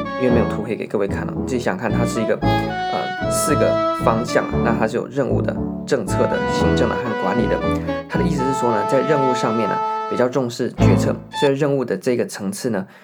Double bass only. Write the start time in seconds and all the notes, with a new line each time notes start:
0.30 E2
1.09 E2
1.35 E2
1.88 B1
2.42 A1
3.22 E1
3.48 A1
4.01 E1
4.51 D2
5.30 A1
5.56 D2
6.08 A1
6.33 D2
6.59 E2
7.37 B1
7.63 E2
8.15 B1
10.79 A1